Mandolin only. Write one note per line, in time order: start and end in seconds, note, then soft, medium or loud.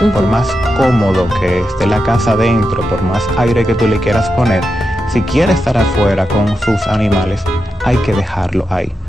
0.00 0.48 E5 medium
0.49 0.64 E5 loud
0.65 0.81 F5 medium
0.83 1.17 E5 medium
1.15 1.20 D5 medium
1.31 1.81 C5 medium
1.81 2.44 A#4 medium
3.14 3.77 C5 medium
3.79 3.88 E5 medium
4.12 4.44 F5 medium
4.45 4.62 G5 medium
4.62 5.09 A5 loud
5.81 6.43 B4 medium
6.47 6.52 D#5 medium
6.62 6.78 F5 loud
6.82 7.76 E5 medium
7.80 7.85 B4 medium
7.96 8.01 C5 medium
8.15 8.20 D5 medium